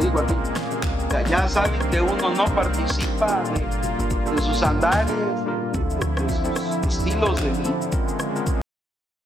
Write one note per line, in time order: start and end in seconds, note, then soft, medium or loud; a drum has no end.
0.00 0.50 C2 medium
0.00 1.35 A#2 medium
0.00 0.27 G#3 medium
0.00 1.36 G#3 medium
0.00 1.36 A#3 medium
0.00 0.28 C4 medium
0.00 0.29 C#4 medium
0.00 0.29 F4 medium
0.00 0.30 A#4 loud
0.00 low bongo medium
0.00 shaker medium
0.17 shaker medium
0.27 0.62 G#3 medium
0.27 0.62 C4 medium
0.27 0.62 C#4 medium
0.27 0.55 F4 medium
0.27 0.56 A#4 loud
0.27 kick loud
0.27 low conga medium
0.27 shaker medium
0.45 shaker medium
0.56 0.71 C#5 medium
0.56 cross-stick medium
0.56 snare medium
0.56 shaker medium
0.71 0.83 G4 medium
0.71 0.83 D#5 medium
0.71 low bongo medium
0.71 shaker medium
0.83 1.08 C#2 loud
0.83 0.99 G#4 medium
0.83 0.98 F5 medium
0.83 kick loud
0.83 clap loud
0.83 high bongo medium
0.83 shaker medium
0.99 1.10 A#4 medium
0.99 1.10 G5 medium
0.99 shaker soft
1.10 1.35 A#1 medium
1.10 1.26 G4 medium
1.10 1.26 D#5 medium
1.10 cross-stick medium
1.10 shaker medium
1.26 1.53 F4 medium
1.26 1.52 C#5 medium
1.26 snare medium
1.26 shaker medium
1.37 1.62 C2 loud
1.37 3.27 D#3 medium
1.37 1.71 G3 medium
1.37 3.27 A#3 medium
1.37 1.71 C4 medium
1.37 3.27 C4 medium
1.37 1.71 D4 medium
1.37 1.72 D#4 medium
1.37 1.72 A#4 loud
1.37 kick loud
1.37 low conga medium
1.37 shaker medium
1.54 shaker medium
1.65 2.14 C2 loud
1.65 cross-stick loud
1.65 high bongo soft
1.65 low bongo soft
1.65 low conga medium
1.65 shaker medium
1.80 2.01 G3 medium
1.80 2.02 C4 medium
1.80 2.02 D4 medium
1.80 2.02 D#4 medium
1.80 2.02 A#4 medium
1.80 cross-stick loud
1.80 shaker medium
1.92 kick medium
1.92 high bongo medium
1.92 low bongo medium
1.92 shaker medium
2.07 2.39 G3 medium
2.07 2.40 C4 medium
2.07 2.40 D4 medium
2.07 2.40 D#4 medium
2.07 2.40 A#4 loud
2.07 shaker medium
2.19 cross-stick medium
2.19 low bongo medium
2.19 shaker medium
2.35 shaker medium
2.46 2.61 A#1 loud
2.46 2.80 G3 medium
2.46 2.80 C4 medium
2.46 2.80 D4 medium
2.46 2.81 D#4 medium
2.46 2.81 A#4 loud
2.46 kick loud
2.46 low conga medium
2.46 shaker medium
2.63 2.87 C2 medium
2.63 shaker medium
2.74 shaker medium
2.89 3.00 C2 loud
2.89 3.21 G3 medium
2.89 3.22 C4 medium
2.89 3.22 D4 medium
2.89 3.22 D#4 medium
2.89 3.22 A#4 loud
2.89 cross-stick loud
2.89 low bongo medium
2.89 shaker medium
3.01 kick loud
3.01 clap loud
3.01 high bongo medium
3.01 shaker medium
3.18 shaker medium
3.28 5.72 A#2 medium
3.28 3.83 G3 medium
3.28 3.83 A#3 medium
3.28 5.72 A#3 medium
3.28 3.83 D4 medium
3.28 5.72 F4 medium
3.28 3.84 F4 medium
3.28 3.37 G#4 medium
3.28 shaker medium
3.36 3.87 A4 medium
3.45 shaker soft
3.56 3.95 G1 loud
3.56 kick loud
3.56 low conga medium
3.56 shaker medium
3.72 shaker medium
3.83 high bongo soft
3.83 low bongo soft
3.83 low conga medium
3.83 shaker medium
3.98 4.34 G1 loud
3.98 4.20 G3 medium
3.98 4.20 A#3 medium
3.98 4.20 D4 medium
3.98 4.20 F4 medium
3.98 4.21 A#4 medium
3.98 shaker medium
4.10 kick loud
4.10 high bongo medium
4.10 low bongo medium
4.10 shaker medium
4.26 4.58 G3 medium
4.26 4.58 A#3 medium
4.26 4.58 D4 medium
4.26 4.59 F4 medium
4.26 4.59 A4 loud
4.26 shaker medium
4.37 4.62 A1 medium
4.37 cross-stick medium
4.37 low bongo medium
4.37 shaker medium
4.53 shaker medium
4.64 4.79 G2 loud
4.64 4.98 G3 medium
4.64 4.99 A#3 medium
4.64 4.99 D4 medium
4.64 4.99 F4 medium
4.64 4.99 A#4 loud
4.64 kick loud
4.64 low conga medium
4.64 shaker medium
4.81 shaker medium
4.92 5.07 D2 medium
4.92 cross-stick loud
4.92 snare medium
4.92 shaker medium
5.07 5.40 G3 medium
5.07 5.40 A#3 medium
5.07 5.40 D4 medium
5.07 5.40 F4 medium
5.07 5.41 A#4 medium
5.07 low bongo medium
5.07 shaker medium
5.46 5.69 G3 medium
5.46 5.69 A#3 medium
5.46 5.70 D4 medium
5.46 5.70 F4 medium
5.46 5.70 A#4 medium
5.73 5.99 D2 loud
5.73 8.62 D3 medium
5.73 6.07 F3 medium
5.73 7.90 F3 medium
5.73 6.08 C4 medium
5.73 6.08 D4 medium
5.73 7.90 E4 medium
5.73 6.08 E4 medium
5.73 6.08 A4 loud
5.73 kick loud
5.73 low conga medium
5.73 shaker medium
5.90 shaker medium
6.02 6.50 D2 loud
6.02 cross-stick loud
6.02 high bongo soft
6.02 low bongo soft
6.02 low conga medium
6.02 shaker medium
6.17 6.38 F3 medium
6.17 6.38 C4 medium
6.17 6.38 D4 medium
6.17 6.39 E4 medium
6.17 6.39 C5 medium
6.17 cross-stick loud
6.17 shaker medium
6.29 kick medium
6.29 high bongo medium
6.29 low bongo medium
6.29 shaker medium
6.44 6.76 F3 medium
6.44 6.76 C4 medium
6.44 6.76 D4 medium
6.44 6.77 E4 medium
6.44 6.77 A4 loud
6.44 shaker medium
6.56 cross-stick medium
6.56 low bongo medium
6.56 shaker medium
6.72 shaker medium
6.82 6.97 C2 medium
6.82 7.16 F3 medium
6.82 7.17 C4 medium
6.82 7.17 D4 medium
6.82 7.17 E4 medium
6.82 7.17 G4 medium
6.82 kick loud
6.82 low conga medium
6.82 shaker medium
6.99 7.23 D2 medium
6.99 shaker medium
7.10 shaker medium
7.25 7.36 D2 medium
7.25 7.58 F3 medium
7.25 7.58 C4 medium
7.25 7.58 D4 medium
7.25 7.58 E4 medium
7.25 7.59 C5 loud
7.25 cross-stick loud
7.25 low bongo medium
7.25 shaker medium
7.38 kick loud
7.38 clap loud
7.38 high bongo medium
7.38 shaker medium
7.54 shaker soft
7.64 7.87 F3 medium
7.64 7.88 C4 medium
7.64 7.88 D4 medium
7.64 7.88 E4 medium
7.64 7.88 A4 medium
7.64 shaker loud
7.82 shaker medium
7.92 8.62 C#3 medium
7.92 8.26 G#3 medium
7.92 8.62 G#3 medium
7.92 8.26 C4 medium
7.92 8.26 C#4 medium
7.92 8.26 F4 medium
7.92 8.26 A#4 medium
7.92 kick loud
7.92 shaker medium
8.08 shaker medium
8.20 cross-stick medium
8.20 shaker medium
8.34 8.56 G#3 medium
8.34 8.56 C4 medium
8.34 8.56 C#4 medium
8.34 8.57 F4 medium
8.34 8.57 A#4 loud
8.34 shaker medium
8.47 kick medium
8.47 shaker medium